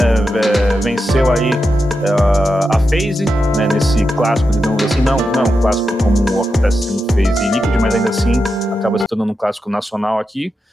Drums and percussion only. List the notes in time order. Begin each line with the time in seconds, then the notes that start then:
0.00 kick, shaker
0.16 shaker
0.27 cross-stick, shaker
0.43 snare, shaker
0.54 kick, snare, shaker
0.70 cross-stick, shaker
0.82 shaker
0.98 cross-stick, shaker
1.09 kick, shaker
1.25 shaker
1.36 shaker
1.52 cross-stick, shaker
1.63 kick, shaker
1.79 shaker
1.91 cross-stick, shaker
2.07 shaker
2.18 kick, shaker
2.34 shaker
2.45 shaker
2.62 shaker
2.73 kick, shaker
2.88 shaker
3.00 shaker
3.16 shaker
3.27 kick, shaker
3.43 shaker
3.54 shaker
3.70 cross-stick, shaker
3.81 kick, shaker
3.97 shaker
4.09 cross-stick, shaker
4.25 shaker
4.36 kick, shaker
4.52 shaker
4.64 cross-stick, shaker
4.79 snare, shaker
4.91 kick, snare, shaker
5.06 cross-stick, shaker
5.18 shaker
5.34 cross-stick, shaker
5.45 kick, shaker
5.61 shaker
5.72 open hi-hat, shaker
5.88 cross-stick, shaker
6.00 kick, shaker
6.16 shaker
6.27 cross-stick, open hi-hat, shaker
6.43 shaker
6.54 kick, shaker
6.71 shaker
6.82 open hi-hat, shaker
6.98 shaker
7.09 kick, shaker
7.25 shaker
7.36 open hi-hat, shaker
7.53 shaker
7.63 kick, shaker
7.79 shaker
7.91 open hi-hat, shaker
8.07 cross-stick, shaker
8.18 kick, shaker
8.34 shaker
8.45 cross-stick, open hi-hat, shaker
8.61 shaker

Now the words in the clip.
É, venceu aí uh, a FaZe, né? Nesse clássico, digamos assim, não, não é um clássico como acontece sendo FaZe e Liquid, mas ainda assim acaba se tornando um clássico nacional aqui